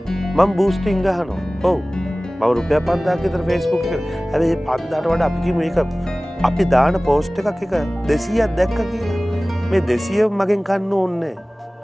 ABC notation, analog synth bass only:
X:1
M:4/4
L:1/8
Q:1/4=94
K:Fphr
V:1 name="Analog synth bass" clef=bass
G,,,2 G,,,2 D,,4 | =E,,,2 E,,,2 =G,,,4 | F,,,2 F,,,2 F,,,4 | B,,,2 B,,,2 F,,4 |]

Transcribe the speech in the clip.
මං බූස්ටිං ගහනෝ ඔවු. මව රුපය පන්දාකතර ෆෙස්බුක් කර. ඇ පන්දාට වඩ අපිකිම ඒක අපි දාන පෝස්ට් එකක් එක දෙසීයක් දැක්ක කියලා. මේ දෙසිය මගෙන් කන්න ඕන්නේ